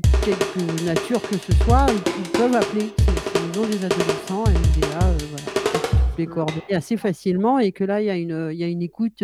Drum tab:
RD |x-x-x-x-xxx-x-xx|x-xxxxx-xx-xx-x-|x-x-x-x-xxxxx-x-|x-xxxxx-x-x-xxxx|
SD |-oooo--o--o--o--|-o--o-o--o--o---|-oooo--o--ooo---|-o--o------ooooo|
BD |o---------------|o-o-------------|o---------------|o-o---o---------|

RD |----------------|----------------|
SD |------r---------|----------------|
BD |o---------------|----------------|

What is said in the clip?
quelque nature que ce soit, ils, peuvent appeler ces, ces, maisons des adolescents, MDA, euh, voilà. Donc tu trouves les mmh. coordonnées assez facilement et que là, il y a une, il y a une écoute